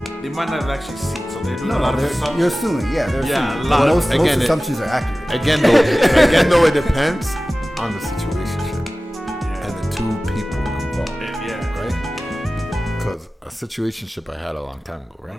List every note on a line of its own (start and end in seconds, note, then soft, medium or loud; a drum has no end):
0.00 0.98 F#3 medium
0.00 1.01 A3 medium
0.00 0.99 E4 medium
0.00 1.00 G#4 medium
0.06 0.20 G#4 medium
0.06 finger snap loud
0.06 open hi-hat medium
0.06 high conga medium
0.06 cabasa soft
0.33 0.90 F#4 medium
0.33 cabasa medium
0.48 open hi-hat soft
0.48 high bongo medium
0.48 high conga medium
0.48 cabasa soft
0.48 low woodblock medium
0.61 kick loud
0.61 open hi-hat soft
0.61 cabasa soft
0.75 open hi-hat soft
0.88 1.18 E4 medium
0.88 high bongo medium
0.88 high conga medium
0.88 low conga medium
0.88 cabasa medium
1.00 1.11 F#1 medium
1.00 1.67 F#3 medium
1.00 1.67 E4 medium
1.00 1.69 G#4 medium
1.00 open hi-hat soft
1.00 low conga medium
1.00 cabasa soft
1.06 1.70 A4 medium
1.16 1.46 A4 loud
1.16 finger snap loud
1.16 open hi-hat medium
1.16 cabasa soft
1.16 low woodblock medium
1.30 open hi-hat soft
1.30 high conga medium
1.43 1.52 F#2 medium
1.43 2.28 B4 loud
1.43 high bongo soft
1.43 cabasa medium
1.58 open hi-hat soft
1.58 cabasa soft
1.68 2.04 C#2 medium
1.68 3.17 C#3 medium
1.68 3.19 B3 medium
1.68 kick loud
1.68 open hi-hat medium
1.68 cabasa soft
1.72 3.20 E4 medium
1.72 3.22 D#5 medium
1.85 open hi-hat soft
1.85 high bongo medium
1.85 high conga medium
1.85 low woodblock medium
1.99 cabasa medium
2.12 2.21 B1 medium
2.12 open hi-hat soft
2.12 cabasa soft
2.25 2.80 A#4 loud
2.25 finger snap loud
2.25 open hi-hat medium
2.25 high conga medium
2.25 cabasa soft
2.40 high bongo soft
2.53 cabasa medium
2.53 low woodblock medium
2.66 open hi-hat soft
2.66 high conga medium
2.66 cabasa soft
2.80 3.07 G#4 loud
2.80 kick loud
2.80 open hi-hat medium
2.80 high bongo medium
2.80 cabasa soft
2.94 open hi-hat soft
3.07 3.17 E2 medium
3.07 3.20 C#5 loud
3.07 kick loud
3.07 high conga medium
3.07 low conga medium
3.07 cabasa medium
3.19 3.86 C#3 medium
3.19 3.87 B3 medium
3.19 open hi-hat soft
3.19 low conga medium
3.19 cabasa soft
3.19 low woodblock medium
3.23 3.88 E4 medium
3.23 3.89 F#5 medium
3.35 3.62 B4 loud
3.35 finger snap loud
3.35 open hi-hat medium
3.35 high bongo medium
3.35 cabasa soft
3.49 open hi-hat soft
3.49 high conga medium
3.63 3.81 G#1 loud
3.63 3.76 A#4 medium
3.63 kick medium
3.63 cabasa medium
3.77 open hi-hat soft
3.77 high bongo medium
3.77 cabasa soft
3.87 5.38 A3 medium
3.87 5.39 G4 medium
3.91 4.24 A1 medium
3.91 4.44 A4 loud
3.91 5.40 B4 medium
3.91 5.41 C5 medium
3.91 kick loud
3.91 open hi-hat medium
3.91 cabasa soft
3.91 low woodblock medium
4.04 open hi-hat soft
4.04 high conga medium
4.19 cabasa medium
4.32 4.41 G1 medium
4.32 open hi-hat soft
4.32 high bongo medium
4.32 cabasa soft
4.45 finger snap loud
4.45 open hi-hat medium
4.45 high conga medium
4.45 cabasa soft
4.60 low woodblock medium
4.74 5.31 G4 loud
4.74 high bongo medium
4.74 cabasa medium
4.86 open hi-hat soft
4.86 high conga loud
4.86 cabasa soft
5.01 kick loud
5.01 open hi-hat soft
5.01 cabasa soft
5.15 open hi-hat soft
5.27 5.86 E4 medium
5.27 high bongo medium
5.27 high conga medium
5.27 low conga medium
5.27 cabasa medium
5.27 low woodblock medium
5.39 5.51 A1 medium
5.39 6.06 A3 medium
5.39 6.08 G4 medium
5.39 open hi-hat soft
5.39 low conga medium
5.39 cabasa soft
5.44 6.09 B4 medium
5.44 6.10 C5 medium
5.56 finger snap loud
5.56 open hi-hat medium
5.56 cabasa soft
5.70 open hi-hat soft
5.70 high bongo medium
5.70 high conga medium
5.83 5.92 A2 medium
5.83 6.43 A4 loud
5.83 cabasa medium
5.98 open hi-hat soft
5.98 cabasa soft
5.98 low woodblock medium
6.08 6.44 D2 medium
6.08 7.59 D3 medium
6.08 7.60 C4 medium
6.08 kick loud
6.08 open hi-hat medium
6.12 7.61 E4 medium
6.12 7.62 F4 medium
6.12 cabasa soft
6.25 open hi-hat soft
6.25 high bongo soft
6.25 high conga medium
6.40 6.69 C5 loud
6.40 cabasa medium
6.53 6.61 C2 medium
6.53 open hi-hat soft
6.53 cabasa soft
6.64 7.22 A4 loud
6.64 finger snap loud
6.64 open hi-hat medium
6.64 high bongo medium
6.64 high conga medium
6.64 cabasa soft
6.64 low woodblock medium
6.81 open hi-hat soft
6.95 cabasa medium
7.08 open hi-hat soft
7.08 high conga loud
7.08 cabasa soft
7.21 7.48 G4 loud
7.21 kick loud
7.21 open hi-hat soft
7.21 high bongo soft
7.21 cabasa soft
7.36 open hi-hat soft
7.36 low woodblock medium
7.48 7.76 C5 medium
7.48 kick loud
7.48 high conga medium
7.48 low conga medium
7.48 cabasa medium
7.62 open hi-hat soft
7.62 high bongo medium
7.62 low conga medium
7.62 cabasa soft
7.77 8.09 B4 loud
7.77 finger snap loud
7.77 open hi-hat medium
7.77 cabasa soft
7.89 open hi-hat soft
7.89 high conga medium
8.01 8.27 D3 medium
8.01 8.28 C4 medium
8.01 8.28 E4 medium
8.01 8.29 F4 loud
8.01 kick medium
8.01 cabasa medium
8.01 low woodblock medium
8.08 8.33 A4 medium
8.17 8.26 A1 loud
8.17 open hi-hat soft
8.17 high bongo soft
8.17 cabasa soft
8.27 9.78 F#3 medium
8.27 9.79 E4 medium
8.27 high bongo soft
8.32 8.65 F#1 medium
8.32 9.82 A3 medium
8.32 9.81 G#4 medium
8.32 8.85 G#4 medium
8.32 kick loud
8.32 open hi-hat medium
8.32 cabasa soft
8.45 open hi-hat soft
8.45 high conga medium
8.59 cabasa medium
8.59 low woodblock medium
8.72 8.81 E1 medium
8.72 open hi-hat soft
8.72 high bongo medium
8.72 cabasa soft
8.86 finger snap medium
8.86 open hi-hat medium
8.86 high conga medium
8.86 cabasa soft
9.14 9.71 F#4 medium
9.14 cabasa medium
9.27 open hi-hat soft
9.27 high bongo soft
9.27 high conga medium
9.27 cabasa soft
9.27 low woodblock medium
9.41 kick loud
9.41 open hi-hat soft
9.41 cabasa soft
9.55 open hi-hat soft
9.68 9.98 E4 medium
9.68 high bongo medium
9.68 high conga medium
9.68 low conga medium
9.68 cabasa medium
9.81 9.91 F#1 medium
9.81 10.47 F#3 medium
9.81 10.48 E4 medium
9.81 open hi-hat soft
9.81 low conga medium
9.81 cabasa soft
9.85 10.49 G#4 medium
9.85 10.51 A4 medium
9.97 10.27 A4 loud
9.97 finger snap medium
9.97 open hi-hat medium
9.97 cabasa soft
9.97 low woodblock medium
10.10 open hi-hat soft
10.10 high conga medium
10.24 10.33 F#2 medium
10.24 11.10 B4 loud
10.24 high bongo soft
10.24 cabasa medium
10.38 open hi-hat soft
10.38 cabasa soft
10.48 10.85 C#2 medium
10.48 11.99 C#3 medium
10.48 12.00 B3 medium
10.48 kick loud
10.48 open hi-hat medium
10.48 cabasa soft
10.53 12.01 E4 medium
10.53 12.02 D#5 medium
10.66 open hi-hat soft
10.66 high bongo medium
10.66 high conga medium
10.66 low woodblock medium
10.80 cabasa medium
10.92 11.01 B1 medium
10.92 open hi-hat soft
10.92 cabasa soft
11.06 11.37 A#4 medium
11.06 finger snap loud
11.06 open hi-hat medium
11.06 high conga medium
11.06 cabasa soft
11.21 high bongo soft
11.34 11.90 G#4 loud
11.34 cabasa medium
11.34 low woodblock medium
11.47 open hi-hat soft
11.47 high conga medium
11.47 cabasa soft
11.61 kick loud
11.61 open hi-hat soft
11.61 high bongo medium
11.61 cabasa soft
11.76 open hi-hat soft
11.88 11.98 E2 loud
11.88 12.21 B4 loud
11.88 kick loud
11.88 high conga medium
11.88 low conga medium
11.88 cabasa medium
12.00 12.67 C#3 medium
12.00 12.68 B3 medium
12.00 low conga medium
12.04 12.69 E4 medium
12.04 12.70 F#5 medium
12.04 open hi-hat soft
12.04 cabasa soft
12.04 low woodblock medium
12.16 12.47 C#5 loud
12.16 finger snap loud
12.16 open hi-hat medium
12.16 high bongo soft
12.16 cabasa soft
12.30 open hi-hat soft
12.30 high conga medium
12.44 12.62 G#1 medium
12.44 12.72 D#5 loud
12.44 kick medium
12.44 cabasa medium
12.57 open hi-hat soft
12.57 high bongo medium
12.57 cabasa soft
12.69 13.05 A1 medium
12.69 13.14 A3 medium
12.69 13.14 G4 medium
12.69 kick loud
12.69 open hi-hat medium
12.69 low woodblock medium
12.73 13.14 C4 medium
12.73 13.14 B4 medium
12.73 13.14 B4 loud
12.73 cabasa soft
12.86 open hi-hat soft
12.86 high conga medium
13.00 cabasa medium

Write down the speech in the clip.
they might not have actually seen. So they're doing a lot of they're- assumptions. you're assuming. Yeah, they're Yeah, assuming. a lot But of- most, most again, it- assumptions are accurate. Again, though, again though, it depends on the situationship Yeah. and the two people involved. And- yeah. Right? Yeah. yeah. Because a situationship I had a long time ago, right?